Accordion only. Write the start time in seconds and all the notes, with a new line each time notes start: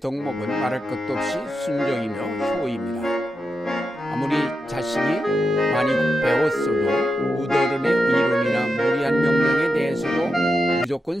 0.16 G#2
0.48 G#3 C4 D#4
0.79 G#2
1.14 G#3 C4 D#4
1.44 C#3
1.77 G#3 C#4 F4
2.06 G#2
2.39 G#3 C#4 F4
2.70 A#2
3.02 A#3 C#4 F4
3.33 F2
3.65 A#3 C#4 F4
3.95 D#3
4.30 A#3 D#4 G4
4.61 A#2
4.94 A#3 D#4 G4
5.57 C4 D#4 G#4
6.22 C4 D#4 G#4
6.86 C#4 F4 G#4
7.50 C#4 F4 G#4
8.12 C#4 F4 A#4
8.78 C#4 F4 A#4
9.39 A#3 D#4 G4
10.03 A#3 D#4 G4
10.67 G#3 C4 F4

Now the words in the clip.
덕목은 말할 것도 없이 순종이며 효입니다. 아무리 자식이 많이 배웠어도 우더른의 이론이나 무리한 명령에 대해서도 무조건